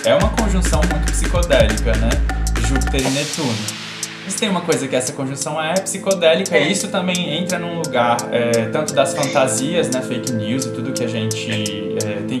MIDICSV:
0, 0, Header, 1, 5, 480
1, 0, Start_track
1, 0, Key_signature, 0, "minor"
1, 0, Tempo, 346821
1, 296, Time_signature, 4, 2, 24, 8
1, 17083, End_track
2, 0, Start_track
2, 0, Title_t, "Analog synth pad"
2, 0, Program_c, 0, 89
2, 4136, Note_on_c, 0, 57, 74
2, 4341, Note_on_c, 0, 64, 72
2, 4873, Note_on_c, 0, 69, 87
2, 5580, Note_on_c, 0, 72, 75
2, 17083, Note_off_c, 0, 57, 0
2, 17083, Note_off_c, 0, 64, 0
2, 17083, Note_off_c, 0, 69, 0
2, 17083, Note_off_c, 0, 72, 0
2, 17083, End_track
3, 0, Start_track
3, 0, Title_t, "Sub bass"
3, 0, Program_c, 1, 38
3, 295, Note_on_c, 1, 33, 98
3, 1494, Note_on_c, 1, 31, 89
3, 1515, Note_off_c, 1, 33, 0
3, 2202, Note_off_c, 1, 31, 0
3, 2215, Note_on_c, 1, 33, 100
3, 3793, Note_on_c, 1, 34, 88
3, 3814, Note_off_c, 1, 33, 0
3, 4122, Note_off_c, 1, 34, 0
3, 17083, End_track
4, 0, Start_track
4, 0, Title_t, "Downlifter"
4, 0, Program_c, 2, 103
4, 4135, Note_on_c, 2, 60, 64
4, 7975, Note_off_c, 2, 60, 0
4, 17083, End_track
5, 0, Start_track
5, 0, Title_t, "Drums"
5, 54, Note_on_c, 9, 42, 59
5, 192, Note_off_c, 9, 42, 0
5, 295, Note_on_c, 9, 36, 110
5, 295, Note_on_c, 9, 40, 55
5, 433, Note_off_c, 9, 36, 0
5, 434, Note_off_c, 9, 40, 0
5, 535, Note_on_c, 9, 40, 81
5, 535, Note_on_c, 9, 42, 76
5, 673, Note_off_c, 9, 40, 0
5, 673, Note_off_c, 9, 42, 0
5, 913, Note_on_c, 9, 40, 53
5, 1013, Note_on_c, 9, 42, 65
5, 1015, Note_on_c, 9, 36, 99
5, 1051, Note_off_c, 9, 40, 0
5, 1152, Note_off_c, 9, 42, 0
5, 1152, Note_on_c, 9, 40, 82
5, 1153, Note_off_c, 9, 36, 0
5, 1254, Note_on_c, 9, 38, 111
5, 1291, Note_off_c, 9, 40, 0
5, 1392, Note_off_c, 9, 38, 0
5, 1493, Note_on_c, 9, 40, 54
5, 1493, Note_on_c, 9, 42, 76
5, 1632, Note_off_c, 9, 40, 0
5, 1632, Note_off_c, 9, 42, 0
5, 1735, Note_on_c, 9, 40, 81
5, 1873, Note_off_c, 9, 40, 0
5, 1873, Note_on_c, 9, 36, 56
5, 1975, Note_on_c, 9, 42, 64
5, 2012, Note_off_c, 9, 36, 0
5, 2113, Note_off_c, 9, 42, 0
5, 2114, Note_on_c, 9, 40, 56
5, 2214, Note_on_c, 9, 36, 117
5, 2252, Note_off_c, 9, 40, 0
5, 2353, Note_off_c, 9, 36, 0
5, 2356, Note_on_c, 9, 38, 36
5, 2356, Note_on_c, 9, 40, 82
5, 2456, Note_on_c, 9, 42, 79
5, 2494, Note_off_c, 9, 38, 0
5, 2494, Note_off_c, 9, 40, 0
5, 2594, Note_off_c, 9, 42, 0
5, 2695, Note_on_c, 9, 40, 53
5, 2833, Note_off_c, 9, 40, 0
5, 2934, Note_on_c, 9, 36, 106
5, 2935, Note_on_c, 9, 40, 82
5, 2935, Note_on_c, 9, 42, 66
5, 3073, Note_off_c, 9, 36, 0
5, 3074, Note_off_c, 9, 40, 0
5, 3074, Note_off_c, 9, 42, 0
5, 3175, Note_on_c, 9, 38, 113
5, 3313, Note_off_c, 9, 38, 0
5, 3416, Note_on_c, 9, 42, 82
5, 3554, Note_off_c, 9, 42, 0
5, 3554, Note_on_c, 9, 40, 82
5, 3654, Note_on_c, 9, 38, 66
5, 3692, Note_off_c, 9, 40, 0
5, 3793, Note_off_c, 9, 38, 0
5, 3814, Note_on_c, 9, 38, 76
5, 3894, Note_on_c, 9, 42, 66
5, 3952, Note_off_c, 9, 38, 0
5, 3974, Note_on_c, 9, 38, 94
5, 4033, Note_off_c, 9, 42, 0
5, 4112, Note_off_c, 9, 38, 0
5, 4134, Note_on_c, 9, 42, 75
5, 4134, Note_on_c, 9, 49, 75
5, 4273, Note_off_c, 9, 42, 0
5, 4273, Note_off_c, 9, 49, 0
5, 4615, Note_on_c, 9, 42, 61
5, 4753, Note_off_c, 9, 42, 0
5, 5097, Note_on_c, 9, 42, 75
5, 5236, Note_off_c, 9, 42, 0
5, 5576, Note_on_c, 9, 42, 64
5, 5715, Note_off_c, 9, 42, 0
5, 6057, Note_on_c, 9, 42, 78
5, 6195, Note_off_c, 9, 42, 0
5, 6536, Note_on_c, 9, 42, 61
5, 6674, Note_off_c, 9, 42, 0
5, 7016, Note_on_c, 9, 42, 71
5, 7154, Note_off_c, 9, 42, 0
5, 7495, Note_on_c, 9, 42, 62
5, 7633, Note_off_c, 9, 42, 0
5, 7976, Note_on_c, 9, 42, 75
5, 8115, Note_off_c, 9, 42, 0
5, 8456, Note_on_c, 9, 42, 60
5, 8594, Note_off_c, 9, 42, 0
5, 8936, Note_on_c, 9, 42, 72
5, 9074, Note_off_c, 9, 42, 0
5, 9414, Note_on_c, 9, 42, 60
5, 9553, Note_off_c, 9, 42, 0
5, 9894, Note_on_c, 9, 42, 71
5, 10033, Note_off_c, 9, 42, 0
5, 10374, Note_on_c, 9, 42, 59
5, 10513, Note_off_c, 9, 42, 0
5, 10854, Note_on_c, 9, 42, 69
5, 10992, Note_off_c, 9, 42, 0
5, 11334, Note_on_c, 9, 42, 59
5, 11472, Note_off_c, 9, 42, 0
5, 11814, Note_on_c, 9, 42, 68
5, 11953, Note_off_c, 9, 42, 0
5, 12295, Note_on_c, 9, 42, 56
5, 12433, Note_off_c, 9, 42, 0
5, 12775, Note_on_c, 9, 42, 67
5, 12913, Note_off_c, 9, 42, 0
5, 13255, Note_on_c, 9, 42, 59
5, 13393, Note_off_c, 9, 42, 0
5, 13734, Note_on_c, 9, 42, 69
5, 13873, Note_off_c, 9, 42, 0
5, 14213, Note_on_c, 9, 42, 57
5, 14352, Note_off_c, 9, 42, 0
5, 14694, Note_on_c, 9, 42, 67
5, 14833, Note_off_c, 9, 42, 0
5, 15176, Note_on_c, 9, 42, 57
5, 15314, Note_off_c, 9, 42, 0
5, 15654, Note_on_c, 9, 42, 72
5, 15793, Note_off_c, 9, 42, 0
5, 16135, Note_on_c, 9, 42, 59
5, 16273, Note_off_c, 9, 42, 0
5, 16615, Note_on_c, 9, 42, 68
5, 16754, Note_off_c, 9, 42, 0
5, 17083, End_track
0, 0, End_of_file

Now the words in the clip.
é uma conjunção muito psicodélica, né? Júpiter e Netuno. Mas tem uma coisa que essa conjunção é psicodélica, é. e isso também entra num lugar é, tanto das fantasias, né, fake news e tudo que a gente é, tem